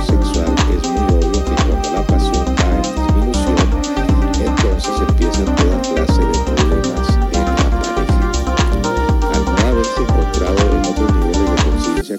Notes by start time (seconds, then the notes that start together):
Already playing: C5 D#5 G5 D#6
0.09 C3 G3 C4 D4 D#4, kick, closed hi-hat, shaker
0.22 G4, closed hi-hat, shaker
0.34 C2, open hi-hat, shaker
0.47 C2 C4 D4, closed hi-hat, shaker
0.59 kick, clap, closed hi-hat, shaker
0.72 C2, closed hi-hat, shaker
0.84 C4 G4, open hi-hat, shaker
0.97 C2, closed hi-hat, shaker
1.09 kick, closed hi-hat, shaker
1.22 G4, open hi-hat, shaker
1.34 C2 G3, open hi-hat, shaker
1.46 C2 C4 G4, closed hi-hat, shaker
1.58 D4, kick, clap, closed hi-hat, shaker
1.71 C2 A#3 G4, closed hi-hat, shaker
1.84 open hi-hat, shaker
1.96 G1 G4, closed hi-hat, shaker
2.09 C3 G3 C4 D#4 G4, kick, closed hi-hat, shaker
2.22 G4, closed hi-hat, shaker
2.33 C2, open hi-hat, shaker
2.47 C2 C4, closed hi-hat, shaker
2.59 F4, kick, clap, closed hi-hat, shaker
2.72 C2 C3 G3 D#4, closed hi-hat, shaker
2.84 C4, open hi-hat, shaker
2.97 C2 D#4, closed hi-hat, shaker
3.08 kick, closed hi-hat, shaker
3.22 G4, closed hi-hat, shaker
3.34 C2 G3 D4, open hi-hat, shaker
3.47 C2 C4, closed hi-hat, shaker
3.59 D4, kick, clap, closed hi-hat, shaker
3.71 C2 A#3 D4, closed hi-hat, shaker
3.84 open hi-hat, shaker
3.97 G1 G4, closed hi-hat, shaker
4.09 C3 G3 C4 D4 D#4, kick, closed hi-hat, shaker
4.21 G4, closed hi-hat, shaker
4.34 C2, open hi-hat, shaker
4.46 C2 C4 D4, closed hi-hat, shaker
4.58 kick, clap, closed hi-hat, shaker
4.71 C2, closed hi-hat, shaker
4.84 C4 G4, open hi-hat, shaker
4.97 C2, closed hi-hat, shaker
5.08 kick, closed hi-hat, shaker
5.22 D#4 G4, open hi-hat, shaker
5.34 C2 G3, open hi-hat, shaker
5.46 C2 C4 D4, closed hi-hat, shaker
5.59 D4, kick, clap, closed hi-hat, shaker
5.71 G1 A#3 C4, closed hi-hat, shaker
5.84 open hi-hat, shaker
5.96 C2 G4, closed hi-hat, shaker
6.08 A#2 G3 C4 D4 A#4 D5 D6, kick, closed hi-hat, shaker
6.22 G4, closed hi-hat, shaker
6.33 C2, open hi-hat, shaker
6.47 C2 C4, closed hi-hat, shaker
6.59 G4, kick, clap, closed hi-hat
6.72 C2 A#2 G3 D4, closed hi-hat, shaker
6.84 C4, open hi-hat, shaker
6.97 C2 G4, closed hi-hat, shaker
7.08 G4, kick, closed hi-hat, shaker
7.21 G4, closed hi-hat, shaker
7.33 C2 G3 F4, open hi-hat, shaker
7.47 C2 C4, closed hi-hat, shaker
7.59 D4, kick, clap, closed hi-hat, shaker
7.72 C2 A#3 F4, closed hi-hat, shaker
7.83 open hi-hat, shaker
7.97 G1 G4, closed hi-hat, shaker
8.09 A#2 G3 C4 D4 F4, kick, closed hi-hat, shaker
8.22 G4, closed hi-hat, shaker
8.33 C2, open hi-hat, shaker
8.47 C2 C4 F4, closed hi-hat, shaker
8.59 kick, clap, closed hi-hat, shaker
8.72 C2 A#2 G3 D4, closed hi-hat, shaker
8.84 C4 A#4, open hi-hat, shaker
8.96 C2, closed hi-hat, shaker
9.09 G4, kick, closed hi-hat, shaker
9.22 G4 A#4, open hi-hat, shaker
9.34 C2 G3, open hi-hat, shaker
9.47 C2 C4 A#4, closed hi-hat, shaker
9.59 D4, kick, clap, closed hi-hat
9.72 C2 A#3 C5, closed hi-hat, shaker
9.84 open hi-hat, shaker
9.97 G1 G4, closed hi-hat, shaker
10.08 A#2 G3 C4 D4 G4, kick, closed hi-hat, shaker
10.21 G4, closed hi-hat, shaker
10.34 C2, open hi-hat, shaker
10.47 C2 C4, closed hi-hat, shaker
10.59 F4, kick, clap, closed hi-hat, shaker
10.72 C2 A#2 G3 D4, closed hi-hat, shaker
10.84 C4, open hi-hat, shaker
10.96 C2 D4, closed hi-hat, shaker
11.08 G4, kick, closed hi-hat, shaker
11.21 G4, closed hi-hat, shaker
11.33 C2 G3 D4, open hi-hat, shaker
11.46 C2 C4, closed hi-hat, shaker
11.59 D4, kick, clap, closed hi-hat, shaker
11.72 C2 A#3 D4, closed hi-hat, shaker
11.83 open hi-hat, shaker
11.97 G1 G4, closed hi-hat, shaker